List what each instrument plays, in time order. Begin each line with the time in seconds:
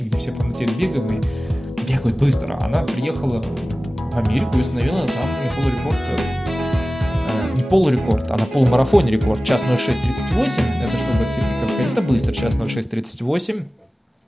0.12 slap bass E1, fm electric piano B3 E4 G#4 B4, kick, closed hi-hat
0.27 closed hi-hat
0.40 slap bass E1, kick, closed hi-hat
0.53 fm electric piano B3 E4 G#4 C#5, closed hi-hat
0.67 snare, closed hi-hat
0.81 slap bass F#1, fm electric piano B3 E4 G#4 B4, closed hi-hat
0.95 analog polysynth G#3 E4 B4, closed hi-hat
1.09 slap bass F#1, closed hi-hat
1.23 slap bass E1, kick, closed hi-hat
1.37 closed hi-hat
1.50 slap bass G#1, kick, closed hi-hat
1.64 closed hi-hat
1.78 snare, closed hi-hat
1.91 slap bass F#1, closed hi-hat
2.05 slap bass E1, closed hi-hat
2.19 slap bass F#1, closed hi-hat
2.33 slap bass E1, fm electric piano B3 E4 G#4 C#5, kick, closed hi-hat
2.47 closed hi-hat
2.60 kick, closed hi-hat
2.74 slap bass G#1, fm electric piano B3 E4 G#4 B4, kick, closed hi-hat
2.88 snare, closed hi-hat
3.01 fm electric piano B3 E4 G#4 B4, closed hi-hat
3.15 slap bass F#1, closed hi-hat
3.29 closed hi-hat
3.43 slap bass E1, snare, closed hi-hat
3.57 snare, closed hi-hat
3.70 slap bass G#1, closed hi-hat, high tom
3.84 closed hi-hat, high tom
3.98 slap bass E1, fm electric piano G#5 B5, closed hi-hat
4.11 fm electric piano E5 G#5, closed hi-hat
4.25 slap bass F#1, fm electric piano D#5 F#5, closed hi-hat, floor tom
4.39 fm electric piano C#5 E5, closed hi-hat, floor tom
4.52 slap bass E1, clean electric guitar G#3 B3 E4 G#4, fm electric piano B3 E4 G#4 B4, kick, closed hi-hat, crash
4.66 muted clean electric guitar stroke, closed hi-hat
4.80 slap bass E1, clean electric guitar G#3 B3 E4 G#4, kick, closed hi-hat
4.94 clean electric guitar G#3 B3 E4 G#4, closed hi-hat
5.08 fm electric piano B3 E4 G#4 B4, lead electric guitar E4, muted slap bass stroke, snare, closed hi-hat
5.21 slap bass E2, clean electric guitar G#3 B3 E4 G#4, closed hi-hat
5.35 clean electric guitar G#3 B3 E4 G#4, closed hi-hat
5.49 slap bass E1, lead electric guitar G#4, muted clean electric guitar stroke, closed hi-hat
5.62 muted clean electric guitar stroke, kick, closed hi-hat
5.76 slap bass E1, clean electric guitar G#3 B3 E4 G#4, closed hi-hat
5.90 slap bass E2, lead electric guitar F#4, muted clean electric guitar stroke, kick, closed hi-hat
6.04 muted clean electric guitar stroke, closed hi-hat
6.18 slap bass F#1, clean electric guitar G#3 B3 E4 G#4, snare, closed hi-hat
6.32 muted clean electric guitar stroke, closed hi-hat
6.45 slap bass F#1, fm electric piano B3 E4 G#4 C#5, lead electric guitar E4, muted clean electric guitar stroke, closed hi-hat
6.59 clean electric guitar G#3 B3 E4 G#4, closed hi-hat
6.73 slap bass E1, clean electric guitar G#3 B3 E4 G#4, fm electric piano B3 E4 G#4 C#5, kick, closed hi-hat
6.87 muted clean electric guitar stroke, closed hi-hat
7.00 slap bass E1, clean electric guitar G#3 B3 E4 G#4, kick, closed hi-hat
7.14 clean electric guitar G#3 B3 E4 G#4, kick, closed hi-hat
7.28 fm electric piano B3 E4 G#4 C#5, muted clean electric guitar stroke, muted slap bass stroke, snare, closed hi-hat
7.42 slap bass E2, clean electric guitar G#3 B3 E4 G#4, closed hi-hat
7.55 clean electric guitar G#3 B3 E4 G#4, closed hi-hat
7.69 slap bass E1, muted clean electric guitar stroke, closed hi-hat
7.83 muted clean electric guitar stroke, closed hi-hat
7.97 slap bass E1, clean electric guitar G#3 B3 E4 G#4, closed hi-hat
8.10 slap bass E2, muted clean electric guitar stroke, kick, closed hi-hat
8.24 muted clean electric guitar stroke, closed hi-hat
8.38 muted clean electric guitar stroke, snare, closed hi-hat
8.51 clean electric guitar G#3 B3 E4 G#4, closed hi-hat
8.65 slap bass B1, clean electric guitar G#3 B3 E4 G#4, fm electric piano B3 E4 G#4 B4, closed hi-hat
8.79 muted clean electric guitar stroke, closed hi-hat
8.93 slap bass C#2, clean electric guitar G#3 C#4 E4 G#4, fm electric piano G#3 C#4 E4 G#4, kick, closed hi-hat
9.07 muted clean electric guitar stroke, closed hi-hat
9.20 slap bass C#2, clean electric guitar G#3 C#4 E4 G#4, kick, closed hi-hat
9.34 clean electric guitar G#3 C#4 E4 G#4, closed hi-hat
9.48 fm electric piano G#3 C#4 E4 G4, lead electric guitar E4, muted clean electric guitar stroke, muted slap bass stroke, snare, closed hi-hat
9.56 fm electric piano G#4
9.62 slap bass C#3, clean electric guitar G#3 C#4 E4 G#4, closed hi-hat
9.76 clean electric guitar G#3 C#4 E4 G#4, closed hi-hat
9.90 slap bass C#2, lead electric guitar G#4, muted clean electric guitar stroke, closed hi-hat
10.03 muted clean electric guitar stroke, kick, closed hi-hat
10.17 slap bass C#2, clean electric guitar G#3 C#4 E4 G#4, closed hi-hat
10.31 slap bass C#3, lead electric guitar F#4, muted clean electric guitar stroke, kick, closed hi-hat
10.45 muted clean electric guitar stroke, closed hi-hat
10.58 slap bass E2, clean electric guitar G#3 C#4 E4 G#4, snare, closed hi-hat
10.72 muted clean electric guitar stroke, closed hi-hat
10.86 slap bass B1, fm electric piano G#3 C#4 E4 G#4, lead electric guitar E4, muted clean electric guitar stroke, closed hi-hat
11.00 clean electric guitar G#3 C#4 E4 G#4, closed hi-hat
11.13 slap bass C#2, clean electric guitar G#3 C#4 E4 G#4, fm electric piano G#3 C#4 E4 B4, kick, closed hi-hat
11.27 muted clean electric guitar stroke, closed hi-hat
11.41 slap bass C#2, clean electric guitar G#3 C#4 E4 G#4, kick, closed hi-hat
11.55 clean electric guitar G#3 C#4 E4 G#4, closed hi-hat
11.68 fm electric piano G#3 C#4 E4 G#4, muted clean electric guitar stroke, muted slap bass stroke, snare, closed hi-hat
11.82 slap bass C#3, clean electric guitar G#3 C#4 E4 G#4, closed hi-hat
11.96 clean electric guitar G#3 C#4 E4 G#4, closed hi-hat
12.10 slap bass C#2, muted clean electric guitar stroke, closed hi-hat
12.24 muted clean electric guitar stroke, kick, closed hi-hat
12.37 slap bass C#2, clean electric guitar G#3 C#4 E4 G#4, closed hi-hat
12.51 slap bass C#3, muted clean electric guitar stroke, kick, closed hi-hat
12.65 muted clean electric guitar stroke, closed hi-hat